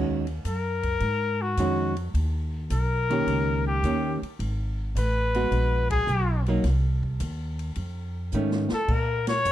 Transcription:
Already playing: D#2 D#3 G#3 C#4 F#4
0.27 ride
0.45 F#2 A#4, kick, hi-hat pedal, ride
0.83 kick, ride
1.00 G#2, kick, ride
1.42 F#4
1.57 F2 D#3 G#3 C#4 F#4, kick, hi-hat pedal, ride
1.96 ride
2.14 D#2, kick, ride
2.70 B1 A#4, kick, hi-hat pedal, ride
3.10 D#3 A#3 C#4 G4, ride
3.27 C#2, kick, ride
3.67 G4
3.83 D#2 D#3 A#3 C#4 G4, kick, hi-hat pedal, ride
4.22 muted upright bass stroke, ride
4.39 G#1, kick, ride
4.95 A1 B4, kick, hi-hat pedal, ride
5.34 G#3 B3 F#4, ride
5.51 A#1, ride
5.90 G#4, kick, ride
6.07 B1, hi-hat pedal
6.46 F#3 A#3 D#4, ride
6.64 C2, kick, snare, ride
7.03 kick
7.20 D#2, kick, hi-hat pedal, ride
7.59 ride
7.76 F2, kick, ride
8.32 G#2 D#3 A3 C#4, hi-hat pedal
8.51 snare
8.69 muted upright bass stroke, snare
8.74 A4
8.88 A#2, kick, crash
8.93 A#4
9.27 C#5, snare, ride
9.45 F2, hi-hat pedal

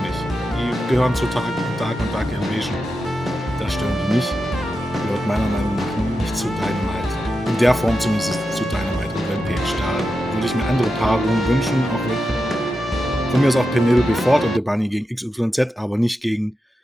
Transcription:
Already playing: A4
0.08 A#1 A#2 D3, kick, open hi-hat
0.30 A#1 A#2 D3 A#3 G4, kick, open hi-hat
0.51 A#2 D3 F4, kick, open hi-hat
0.72 A#2 D3 A#3 A4, snare, open hi-hat
0.93 A#1 A#2 D3 A#4, kick, open hi-hat
1.14 A#1 A#2 D3 A#3, kick, open hi-hat
1.36 A#2 D3, open hi-hat
1.57 A#2 D3, snare, open hi-hat
1.78 A#2 D3, open hi-hat
1.99 A#1 A#2 D3 A#3, kick, open hi-hat
2.20 F#1 A#2 D3, kick, open hi-hat
2.41 A#2 D3 A#3, snare, open hi-hat
2.62 F1 F2 C3 F3, snare
2.73 floor tom
2.82 F1 F2 C3 F3, open hi-hat
3.04 F2 C3 A4, open hi-hat
3.24 F2 C3, snare, open hi-hat
3.38 snare
3.46 F1 F2 C3, kick, open hi-hat
3.67 F1 F2 C3 F3 D5, kick, open hi-hat
3.89 F2 C3, kick, open hi-hat
4.10 F2 C3 F3, snare, open hi-hat
4.31 F1 F2 C3, kick, open hi-hat
4.43 snare
4.52 F1 F2 C3 F3 C5, kick, open hi-hat
4.63 A#4
4.73 F2 C3 A4, open hi-hat
4.94 F2 C3, snare, open hi-hat
5.15 F2 C3, open hi-hat
5.35 F1 F2 C3 F3, kick, open hi-hat
5.56 F1 F2 C3, kick, open hi-hat
5.77 F2 C3 F3, snare, open hi-hat
5.99 F1 F2 C3, kick, open hi-hat
6.20 A1 A2 E3 A3, kick, open hi-hat
6.40 A2 E3 A4, open hi-hat
6.62 A2 E3, snare, open hi-hat
6.73 snare
6.83 A1 A2 E3, kick, open hi-hat
7.03 A1 A2 E3 A3 G4, kick, open hi-hat
7.25 A2 E3, kick, open hi-hat
7.46 A2 E3 A3 A4, snare, open hi-hat
7.67 A1 A2 E3, kick, open hi-hat
7.88 A1 A2 E3 A3 C#5, kick, open hi-hat
8.09 A2 E3, open hi-hat
8.30 A2 E3, snare, open hi-hat
8.52 A2 E3, open hi-hat
8.72 A1 A2 E3 A3, kick, open hi-hat
8.93 A1 A2 E3, kick, open hi-hat
9.15 A1 A2 E3 A3, snare
9.36 G1 A2 E3 C#5, mid tom
9.47 floor tom
9.56 F1 F2 C3 F3 A3 C4 F4 C5, kick, crash
9.68 snare
9.78 F1, kick
9.99 A4, snare, open hi-hat
10.41 G4, open hi-hat
10.61 A1 F2 C3 F3 A3 C4 F4, kick
10.81 F2 C3 F3 A3 C4 F4, snare, open hi-hat
11.02 A#1 A#2 D3 F3 A#3 D4 F4, kick
11.24 A#4, open hi-hat
11.35 snare
11.45 A#1, kick
11.66 snare, open hi-hat
11.89 C5
12.07 A#2 D3 A#3 D4 F4 D5, open hi-hat
12.29 D2 A#2 D3 A#3 D4 F4, kick
12.49 F3 A#3 D4 F4, snare, open hi-hat
12.72 A#1 D5
12.92 F1 F2 C3 F3 A3 C4 F4, kick, open hi-hat
13.13 F1, kick
13.34 C5, snare, open hi-hat
13.76 A4, open hi-hat
13.97 F2 C3 F3 A3 C4 F4, kick
14.10 C5
14.18 F2 C3 F3 A3 C4 F4, snare, open hi-hat
14.39 D#2 A3 C4 F4 C#5

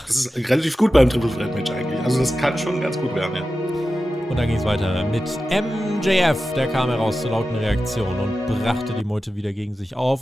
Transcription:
0.93 D#2 D#3 F#3 A#3 F#4 A#4 D#5, taiko
2.20 taiko
2.62 F#4 A#4
3.04 B4
3.45 F4 A#4
3.89 G#4
4.31 D#2 D#3 A#3 D#4 F#4 A#4 D#5
5.15 F#4
5.58 G#4
5.98 A#3 A#4
6.42 D#5
6.86 C#5
7.69 B1 B2 B3 F#4 B4 C#5, taiko
8.12 C#5
8.54 C#5 D#5
8.97 C#5

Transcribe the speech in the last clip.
das ist relativ gut beim Triple Threat Match eigentlich. Also das kann schon ganz gut werden, ja. Und dann ging es weiter mit MJF. Der kam heraus zu lauten Reaktionen und brachte die Meute wieder gegen sich auf.